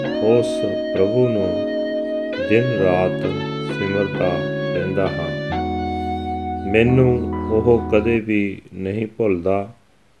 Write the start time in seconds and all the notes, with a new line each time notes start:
0.03 A#3 C#4 D#4 D#5
0.07 F#4
0.97 D#5
1.39 A#3 C#4 D#4
1.44 G#4
2.33 C#5
2.76 D3 A3 C#4 E4
2.81 F4
2.87 F#4
3.24 A4
3.71 B4
4.12 D3 G#3 C#4 E4 C#5
4.17 F#4
4.82 B4
5.07 D5
5.49 E2 F#3 B3 D#4 F#5
5.54 G#3 F#4
6.85 E2 G#3 B3 D#4
6.89 F#4
7.33 B5
7.78 F#5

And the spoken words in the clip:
ਉਸ ਪ੍ਰਭੂ ਨੂੰ ਦਿਨ ਰਾਤ ਸਿਮਰਦਾ ਰਹਿੰਦਾ ਹਾਂ। ਮੈਨੂੰ ਉਹ ਕਦੇ ਵੀ ਨਹੀਂ ਭੁੱਲਦਾ।